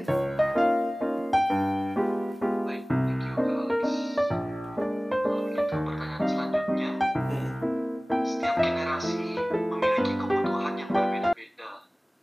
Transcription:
X:1
M:3/4
L:1/8
Q:"Swing" 1/4=127
K:Cm
V:1 name="Upright piano"
_d e f3 g- | g2 z4 | z2 c B2 d | z2 d c2 d |
z2 f e2 g | z4 g f | =e3 =B =A c | =B G z2 [GBdg] [Ff] |]
V:2 name="Upright piano"
_D,,2 [B,_DEF] z [B,DEF] z | G,,2 [A,=B,FG] z [A,B,FG] z | [C,,C,]2 [B,CDE] z [B,CDE] z | B,,,2 [A,B,D] z [A,B,D] z |
E,,2 [G,CE] z [G,CE] z | C,,2 [B,C=E] z [B,CE] z | F,,2 [F,=A,=E] z [F,A,E] z | [G,,=B,]2 [G,B,F] z [G,B,F] z |]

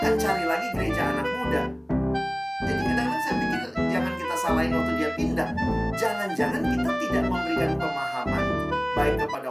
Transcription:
X:1
M:4/4
L:1/16
Q:1/4=128
K:Ephr
V:1 name="Bandoneon"
f g f4 e d3 B4 z2 | z2 g6 ^g2 a2 g2 ^f2 | e2 c2 B2 d2 e4 z2 ^g a- | a2 e f2 g a2 g f d3 e f2- |
f g f4 e d3 B4 a b |]
V:2 name="Grand piano" clef=bass
[D,,D,F,A,DA]2 z4 [A,,,A,,F,A,DA]2 [D,,D,F,B,DG]2 z2 [D,,D,F,B,DG]2 z2 | [C,,C,E,G,CG]2 z4 [G,,,G,,E,G,CG]2 [B,,,B,,^D,A,B,^F]2 z2 [^F,,,^F,,D,A,B,F]2 z2 | [E,,E,^G,B,^G]2 z4 [B,,,B,,E,G,B,G]2 [E,,E,G,B,G]2 z2 [B,,,B,,E,G,B,G]2 z/2 ^F,,,/2 =G,,,/2 ^G,,,/2 | [A,,,A,,E,A,CA]2 z4 [E,,,E,,E,A,CA]2 [B,,,B,,F,B,DG]2 z2 [B,,,B,,F,B,DG]2 z2 |
[C,,C,E,G,CG]2 z4 [G,,,G,,E,G,CG]2 [D,,D,^F,A,E]2 z2 [A,,,A,,D,F,A,E]2 z2 |]
V:3 name="Upright bass" clef=bass
D,,3/2 z4 z/2 A,,,3/2 z/2 D,,3/2 z2 z/2 D,,3/2 z2 z/2 | C,,3/2 z4 z/2 G,,,3/2 z/2 B,,,3/2 z2 z/2 ^F,,,3/2 z2 z/2 | E,,3/2 z4 z/2 B,,,3/2 z/2 E,,3/2 z2 z/2 B,,,3/2 z ^F,,,/2 G,,,/2 ^G,,,/2 | A,,,3/2 z4 z/2 E,,,3/2 z/2 B,,,3/2 z2 z/2 B,,,3/2 z2 z/2 |
C,,3/2 z4 z/2 G,,,3/2 z/2 D,,3/2 z2 z/2 A,,,3/2 z2 z/2 |]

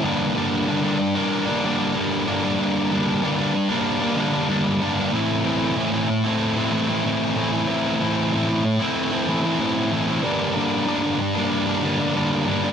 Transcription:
X:1
M:4/4
L:1/16
Q:1/4=94
K:Gdor
V:1 name="Distorted electric guitar"
[G,,D,G,B,D]2 [D,G,B,D]2 [G,,D,G,B,D] [G,B,D]2 [G,B,D]2 [G,B,D] [D,G,B,D] [G,B,D] [G,,D,G,B,D]2 [D,G,B,D] [G,B,D] | [G,,D,G,B,D]2 [D,G,B,D]2 [G,,D,G,B,D] [G,B,D]2 [G,B,D]2 [G,B,D] [D,G,B,D] [G,B,D] [G,,D,G,B,D]2 [D,G,B,D] [G,B,D] | [A,,E,A,CE]2 [E,A,CE]2 [A,,E,A,CE] [A,CE]2 [A,CE]2 [A,CE] [E,A,CE] [A,CE] [A,,E,A,CE]2 [E,A,CE] [A,CE] | [A,,E,A,CE]2 [E,A,CE]2 [A,,E,A,CE] [A,CE]2 [A,CE]2 [A,CE] [E,A,CE] [A,CE] [A,,E,A,CE]2 [E,A,CE] [A,CE] |
[G,,D,G,B,D]2 [D,G,B,D]2 [G,,D,G,B,D] [G,B,D]2 [G,B,D]2 [G,B,D] [D,G,B,D] [G,B,D] [G,,D,G,B,D]2 [D,G,B,D] [G,B,D] |]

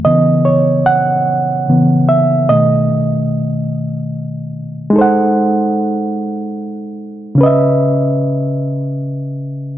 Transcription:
X:1
M:6/8
L:1/8
Q:3/8=49
K:C#m
V:1 name="Reed electric piano"
d c f2 z e | d4- d z | [G,DA^Bf]6 | [C,CBde]6 |]
V:2 name="Reed electric piano" clef=bass
[C,E,B,]4 [C,E,B,] z | [B,,D,A,]6 | z6 | z6 |]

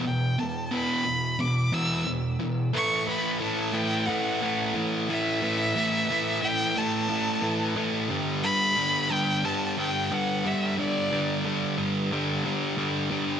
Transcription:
X:1
M:4/4
L:1/8
Q:1/4=90
K:Ador
V:1 name="Violin"
g a b2 d' e' z2 | ^c' b a g f2 z e- | e3 g a3 z | z b2 g a g f e |
d2 z6 |]
V:2 name="Distorted electric guitar" clef=bass
[E,,B,,] [E,,B,,] [E,,B,,E,] [E,,B,,] [E,,B,,] [E,,B,,E,] [E,,B,,] [E,,B,,] | [A,,E,A,] [A,,E,A,] [A,,E,A,] [A,,E,A,] [A,,E,A,] [A,,E,A,] [A,,E,A,] [A,,E,A,] | [A,,E,A,] [A,,E,A,] [A,,E,A,] [A,,E,A,] [A,,E,A,] [A,,E,A,] [A,,E,A,] [A,,E,A,] | [G,,D,G,] [G,,D,G,] [G,,D,G,] [G,,D,G,] [G,,D,G,] [G,,D,G,] [G,,D,G,] [G,,D,G,] |
[G,,D,G,] [G,,D,G,] [G,,D,G,] [G,,D,G,] [G,,D,G,] [G,,D,G,] [G,,D,G,] [G,,D,G,] |]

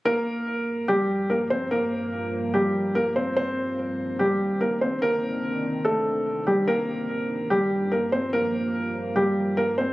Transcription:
X:1
M:4/4
L:1/8
Q:1/4=145
K:Gm
V:1 name="Upright piano"
[B,B]4 [G,G]2 [B,B] [Cc] | [B,B]4 [G,G]2 [B,B] [Cc] | [Cc]4 [G,G]2 [B,B] [Cc] | [B,B]4 [A,A]3 [G,G] |
[B,B]4 [G,G]2 [B,B] [Cc] | [B,B]4 [G,G]2 [B,B] [Cc] |]
V:2 name="Ambient pad" clef=bass
[G,,F,B,]8- | [G,,F,B,]8 | [E,CD]8- | [E,CD]8 |
[G,,F,B,]8- | [G,,F,B,]8 |]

